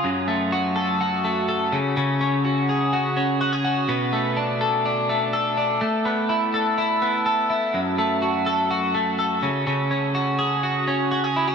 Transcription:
\new Staff \with { instrumentName = "Clean electric guitar" } { \time 4/4 \key fis \minor \tempo 4 = 125 fis,8 a8 fis'8 a'8 fis'8 a8 a'8 cis8 | cis8 cis'8 fis'8 gis'8 fis'8 cis'8 fis'16 gis'16 fis'8 | b,8 a8 d'8 a'8 d'8 a8 a'8 d'8 | a8 b8 e'8 a'8 e'8 b8 a'8 e'8 |
fis,8 a8 fis'8 a'8 fis'8 a8 a'8 cis8 | cis8 cis'8 fis'8 gis'8 fis'8 cis'8 fis'16 gis'16 e'16 fis'16 | }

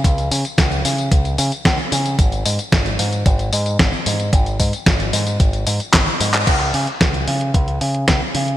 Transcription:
<<
  \new Staff \with { instrumentName = "Picked electric bass" } { \clef bass \time 4/4 \key aes \mixolydian \tempo 4 = 112 des,8 des8 des,8 des8 des,8 des8 des,8 des8 | aes,,8 aes,8 aes,,8 aes,8 aes,,8 aes,8 aes,,8 aes,8 | aes,,8 aes,8 aes,,8 aes,8 aes,,8 aes,8 aes,,8 aes,8 | des,8 des8 des,8 des8 des,8 des8 des,8 des8 | }
  \new DrumStaff \with { instrumentName = "Drums" } \drummode { \time 4/4 <hh bd tamb>16 <hh tamb>16 <hho tamb>16 <hh tamb>16 <hh bd sn tamb>16 <hh tamb>16 <hho tamb>16 <hh tamb>16 <hh bd tamb>16 <hh tamb>16 <hho tamb>16 <hh tamb>16 <hh bd sn tamb>16 tamb16 <hho tamb>16 <hh tamb>16 | <hh bd tamb>16 <hh tamb>16 <hho tamb>16 <hh tamb>16 <hh bd sn tamb>16 <hh tamb>16 <hho tamb>16 <hh tamb>16 <hh bd tamb>16 <hh tamb>16 <hho tamb>16 <hh tamb>16 <hh bd sn tamb>16 tamb16 <hho tamb>16 <hh tamb>16 | <hh bd tamb>16 <hh tamb>16 <hho bd tamb>16 <hh tamb>16 <hh bd sn tamb>16 <hh tamb>16 <hho tamb>16 <hh tamb>16 <hh bd tamb>16 <hh tamb>16 <hho tamb>16 <hh tamb>16 <hc hh bd sn tamb>16 tamb16 <hho tamb>16 <hc hh tamb>16 | <cymc hh bd>16 hh16 hho16 hh16 <hh bd sn>16 hh16 hho16 hh16 <hh bd>16 hh16 hho16 hh16 <hh bd sn>8 hho16 hh16 | }
>>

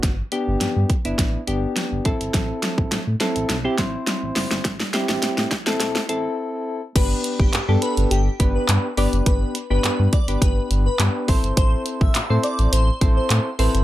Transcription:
<<
  \new Staff \with { instrumentName = "Digital synth lead" } { \time 4/4 \key g \major \tempo 4 = 104 r1 | r1 | r1 | b'16 r8 g'8 r16 b'16 r16 g'16 r8 b'16 r8 d''16 r16 |
b'16 r8 b'8 r16 d''16 r16 b'16 r8 b'16 r8 c''16 r16 | c''16 r8 e''8 r16 d''16 r16 c''16 r8 c''16 r8 b'16 r16 | }
  \new Staff \with { instrumentName = "Synth keys" } { \time 4/4 \key g \major <b d' fis'>16 r16 <b d' g'>4 r16 <b d' e'>8 r16 <b d' g'>4 <c' e' a'>8~ | <c' e' a'>4~ <c' e' a'>16 r16 <c' e' a'>8 r16 <c' e' g'>16 <c' e' c''>4.~ | <c' e' c''>16 r16 <c' e' g'>4 r16 <c' e' a'>8 r16 <c' e' a'>4~ <c' e' a'>16 r16 | <b d' g' b'>4 r16 <b d' g' a'>4 r16 <b d' g' b'>8. r16 <b d' g' b'>8~ |
<b d' g' b'>8 r16 <b d' g' b'>8. r16 <b d' g' b'>4 r16 <b d' g' b'>8 <c' e' a' c''>8~ | <c' e' a' c''>4 r16 <c' e' a' c''>4 r16 <c' e' a' c''>8. r16 <c' e' a' c''>8 | }
  \new Staff \with { instrumentName = "Sub bass" } { \clef bass \time 4/4 \key g \major g,,8 r16 g,,16 g,16 g,16 r16 g,,16 a,,8 g,,8 r16 g,,16 a,,16 g,,16 | a,,8 r16 a,,16 a,16 a,16 r16 a,,16 b,,8 a,,8 r16 a,,16 fis,,16 g,,16 | a,,8 r16 a,,16 a,16 a,16 r16 a,,16 b,,8 a,,8 r4 | g,,8 r16 g,,16 g,16 g,16 r16 g,,16 g,,8 g,,8 g,16 r16 g,,16 fis,,16 |
g,,8 r16 g,,16 g,16 g,16 r16 g,,16 g,,8 g,,8 g,16 r16 a,,16 g,,16 | a,,8 r16 a,,16 a,16 a,16 r16 a,,16 a,,8 a,,8 a,16 r16 a,,16 g,,16 | }
  \new DrumStaff \with { instrumentName = "Drums" } \drummode { \time 4/4 <hh bd sn>8 hh8 <hh sn>8 <hh bd>16 hh16 <hh bd sn>8 hh8 <hh sn>8 <hh bd>16 hh16 | <hh bd sn>8 <hh sn>16 bd16 <hh sn>8 <hh sn>16 hh16 <hh sn>8 <hh bd sn>8 <hh sn>8 <hho sn>16 <hh sn>16 | <hh bd sn>16 sn16 <hh sn>16 sn16 <hh sn>16 sn16 <hh bd sn>16 <hh sn>16 <hh sn>16 sn16 hh8 r4 | <cymc hh bd>8 hh16 bd16 <hc hh>8 hh16 hh16 hh8 <hh bd>8 <hc hh>8 hho16 hh16 |
<hh bd>8 hh8 <hc hh>8 <hh bd>16 hh16 <hh bd>8 hh8 <hc hh>8 <hho bd>16 hh16 | <hh bd>8 hh16 bd16 <hc hh>8 hh16 hh16 hh8 <hh bd>8 <hc hh>8 hho16 hh16 | }
>>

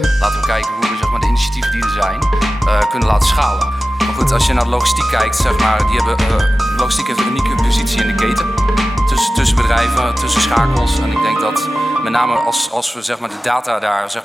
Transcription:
<<
  \new Staff \with { instrumentName = "Grand piano" } { \time 4/4 \key g \minor \tempo 4 = 151 g'''8 ees'''8 d'''8 c'''8 d'''8 c'''8 bes''4 | g'''8 ees'''8 d'''8 c'''8 d'''8 c'''8 bes''4 | c'''8 ees'''8 d'''8 c'''8 d'''8 c'''8 bes''4 | c'''8 ees'''8 d'''8 c'''8 d'''8 c'''8 bes''4 |
g'''8 ees'''8 d'''8 c'''8 d'''8 c'''8 bes''4 | g'''8 ees'''8 d'''8 c'''8 d'''8 c'''8 bes''4 | c'''8 ees'''8 d'''8 c'''8 d'''8 c'''8 bes''4 | c'''8 ees'''8 d'''8 c'''8 d'''8 c'''8 bes''4 | }
  \new Staff \with { instrumentName = "String section" } { \time 4/4 \key g \minor r1 | r1 | r1 | r1 |
<g a bes>1~ | <g a bes>1 | <ees c' d'>1~ | <ees c' d'>1 | }
  \new Staff \with { instrumentName = "808-style bass" } { \clef bass \time 4/4 \key g \minor g,,4. r4 fis,,8 g,,4~ | g,,4. g,,4 g,,8 r8 d,16 g,,16 | c,2~ c,8 c8 c,4~ | c,4. c,4 c,4 c,16 c,16 |
g,,4. r4 fis,,8 g,,4~ | g,,4. g,,4 g,,8 r8 d,16 g,,16 | c,2~ c,8 c8 c,4 | r1 | }
  \new DrumStaff \with { instrumentName = "Drums" } \drummode { \time 4/4 <cymc hh bd>8 hho8 hh8 hh8 <hc hh sn>8 <hh bd>8 <hh bd>8 hh8 | hh8 hh8 hh8 <hh bd>16 ss16 <hc hh sn>8 <hh bd>8 hh8 <hh bd>16 bd16 | <hh bd>8 hho8 hh8 hh8 <hc hh sn>8 <hh bd>8 <hh bd>8 hh8 | hh8 hho8 <hh ss>8 <hh bd>16 ss16 <hc hh sn>8 <hh bd>8 hh8 <hc hh bd sn>16 <bd sn>16 |
<hh bd>8 hho8 hh8 hh8 <hc hh sn>8 <hh bd>8 <hh bd>8 hh8 | hh8 hh8 hh8 <hh bd>16 ss16 <hc hh sn>8 <hh bd>8 hh8 <hh bd>16 bd16 | <hh bd>8 hho8 hh8 hh8 <hc hh sn>8 <hh bd>8 <hh bd>8 hh8 | r4 r4 r4 r4 | }
>>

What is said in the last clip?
Laten we kijken hoe we zeg maar, de initiatieven die er zijn eh, kunnen laten schalen. Maar goed, als je naar de logistiek kijkt, zeg maar, die hebben, logistiek heeft een unieke positie in de keten. Tussen, tussen bedrijven, tussen schakels. En ik denk dat met name als, als we zeg maar, de data daar zeg